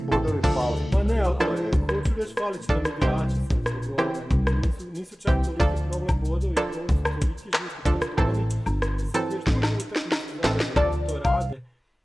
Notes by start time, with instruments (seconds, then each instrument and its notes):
Already playing: ambient pad C3 A3 E4 A4
0.11 upright bass A1, synth pluck E3 C4 A4, mid tom, shaker
0.28 floor tom, shaker
0.43 upright bass D2, synth pluck F3 D4 A4, kick, crash, shaker
0.60 shaker
0.76 shaker
0.92 upright bass C2, kick, shaker
1.08 shaker
1.25 shaker
1.40 synth pluck F3 D4 A4, cross-stick, shaker
1.57 shaker
1.73 upright bass D2, kick, shaker
1.89 cross-stick, shaker
2.05 kick, shaker
2.21 shaker
2.37 cross-stick, shaker
2.53 shaker
2.69 upright bass D2, synth pluck F3 D4 A4, kick, shaker
2.85 cross-stick, shaker
3.02 upright bass C2, synth pluck E3 C4 G4, kick, shaker
3.18 shaker
3.34 shaker
3.50 upright bass A#1, kick, shaker
3.66 cross-stick, shaker
3.83 shaker
3.98 synth pluck E3 C4 G4, cross-stick, shaker
4.15 shaker
4.31 upright bass C2, kick, shaker
4.47 cross-stick, shaker
4.63 kick, shaker
4.79 shaker
4.95 shaker
5.11 shaker
5.27 upright bass C2, synth pluck E3 C4 G4, kick, shaker
5.44 shaker
5.59 upright bass D2, synth pluck F3 D4 A4, kick, high woodblock, shaker
5.76 shaker
5.92 closed hi-hat, cabasa, shaker
6.08 upright bass C2, kick, high woodblock, shaker
6.24 shaker
6.41 shaker
6.56 synth pluck F3 D4 A4, cross-stick, closed hi-hat, cabasa, high woodblock, shaker
6.73 shaker
6.89 upright bass D2, kick, shaker
7.05 cross-stick, high woodblock, shaker
7.21 kick, closed hi-hat, cabasa, shaker
7.38 shaker
7.53 cross-stick, clap, high woodblock, shaker
7.70 shaker
7.85 upright bass D2, synth pluck F3 D4 A4, kick, closed hi-hat, cabasa, shaker
8.02 cross-stick, shaker
8.17 upright bass A1, synth pluck E3 C4 A4, kick, high woodblock, shaker
8.34 shaker
8.50 closed hi-hat, cabasa, shaker
8.66 upright bass G1, high woodblock, shaker
8.82 cross-stick, shaker
8.99 shaker
9.15 synth pluck E3 C4 A4, closed hi-hat, cabasa, high woodblock, shaker
9.31 shaker
9.47 upright bass A1, kick, snare, shaker
9.63 snare, high woodblock, shaker
9.79 closed hi-hat, cabasa, shaker
9.96 snare, shaker
10.12 snare, high woodblock, shaker
10.28 shaker
10.44 upright bass A1, synth pluck E3 C4 A4, snare, closed hi-hat, cabasa, shaker
10.60 snare, shaker
10.76 upright bass D2, synth pluck F3 D4 A4, soft synth lead D5, kick, high woodblock, shaker
10.92 shaker
11.08 closed hi-hat, cabasa, shaker
11.24 upright bass C2, soft synth lead F5, kick, high woodblock, shaker
11.41 shaker